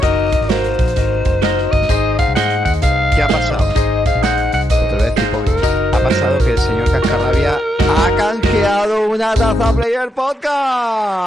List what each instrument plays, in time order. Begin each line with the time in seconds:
0.02 fingered electric bass F#1, grand piano D#4 F#4 A#4 D#5, alto saxophone D#5, kick, closed hi-hat
0.31 grand piano D#4 F#4 A#4 D#5, kick, closed hi-hat
0.41 fingered electric bass G#1
0.49 grand piano D#4 F#4 A#4 F5, clean electric guitar F#4 A#4 D#5, alto saxophone C5, snare, closed hi-hat
0.64 closed hi-hat
0.79 fingered electric bass A#1, kick, closed hi-hat
0.88 closed hi-hat
0.96 fingered electric bass G#1, grand piano D#4 F#4 A#4 D#5, kick, closed hi-hat
1.25 fingered electric bass F#1, kick, closed hi-hat
1.42 grand piano D#4 F#4 A#4 D#5, clean electric guitar F#4 A#4 D#5, snare, closed hi-hat
1.58 snare
1.71 fingered electric bass G1, alto saxophone D#5, kick, closed hi-hat
1.82 snare
1.89 fingered electric bass G#1, grand piano D#4 G#4 C5 D#5, kick, closed hi-hat, tambourine
2.18 grand piano D#4 G#4 C5 F#5, alto saxophone F5, kick, closed hi-hat, tambourine
2.28 fingered electric bass C2
2.35 fingered electric bass G#2, grand piano D#4 G#4 C5 D#5, clean electric guitar G#4 C5 D#5, alto saxophone F#5, snare, closed hi-hat, tambourine
2.50 closed hi-hat
2.65 fingered electric bass D#2, alto saxophone F#5, kick, closed hi-hat, tambourine
2.73 closed hi-hat
2.81 fingered electric bass C2, grand piano D#4 G#4 B4 D#5, alto saxophone F5, kick, closed hi-hat, tambourine
2.88 grand piano C5
3.12 fingered electric bass G#1, kick, closed hi-hat, tambourine
3.28 fingered electric bass A#1, grand piano D#4 G#4 C5 F5, clean electric guitar G#4 C5 D#5, snare, closed hi-hat, tambourine
3.50 alto saxophone D5
3.59 fingered electric bass G1, alto saxophone D#5, kick, closed hi-hat, tambourine
3.69 snare
3.75 fingered electric bass G#1, grand piano D#4 G#4 C5 D#5, kick, closed hi-hat, tambourine
4.05 grand piano D#4 G#4 C5 D#5, alto saxophone F5, kick, closed hi-hat, tambourine
4.15 fingered electric bass A#1
4.22 grand piano D#4 G#4 C5 D#5, clean electric guitar G#4 C5 D#5, alto saxophone F#5, snare, closed hi-hat, tambourine
4.38 closed hi-hat
4.52 fingered electric bass C2, alto saxophone F#5, closed hi-hat, tambourine
4.61 closed hi-hat
4.70 fingered electric bass A#1, grand piano D#4 G#4 B4 D#5, alto saxophone D#5, kick, closed hi-hat, tambourine
4.76 grand piano C5
4.99 fingered electric bass G#1, kick, closed hi-hat, tambourine
5.16 grand piano D#4 G#4 C5 F5, clean electric guitar G#4 C5 D#5, snare, closed hi-hat, tambourine
5.32 snare
5.47 fingered electric bass F1, alto saxophone A#4, kick, closed hi-hat, tambourine
5.57 snare
5.62 fingered electric bass F#1, grand piano D#4 F#4 A#4 D#5, kick, closed hi-hat, tambourine
5.92 grand piano D#4 F#4 A#4 D#5, alto saxophone C5, kick, closed hi-hat, tambourine
6.02 fingered electric bass A#1
6.09 fingered electric bass F#2, grand piano D#4 F#4 A#4 C#5, clean electric guitar F#4 A#4 D#5, snare, closed hi-hat, tambourine
6.40 fingered electric bass A#1, alto saxophone A#4, kick, closed hi-hat, tambourine
6.56 fingered electric bass F#1, grand piano D#4 F#4 A#4 F#5, kick, closed hi-hat, tambourine
6.86 fingered electric bass F1, kick, closed hi-hat, tambourine
7.02 fingered electric bass F#1, grand piano D#4 F#4 A#4 D5, clean electric guitar F#4 A#4 D#5, snare, closed hi-hat, tambourine
7.10 grand piano D#5
7.18 snare
7.33 fingered electric bass F1, kick, closed hi-hat, tambourine
7.79 fingered electric bass F#1, grand piano D#4 F#4 A#4 F#5, clean electric guitar F#4 A#4 D#5, kick, snare, crash
7.96 fingered electric bass F#1, grand piano D#4 F#4 A#4, clean electric guitar F#4 A#4 D#5, kick, snare
8.43 fingered electric bass F#1, grand piano D#4 F#4 A#4 D#5, clean electric guitar F#4 A#4 D#5, kick, snare, crash
9.35 fingered electric bass G#1, grand piano G#3 C4 D#4, kick, closed hi-hat, tambourine
9.66 kick, closed hi-hat, tambourine
9.74 fingered electric bass C2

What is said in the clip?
¿Qué ha pasado? Pues te lo voy a decir, Pobi. Ha pasado que el señor Cascarrabia ha canjeado una taza Player Podcast.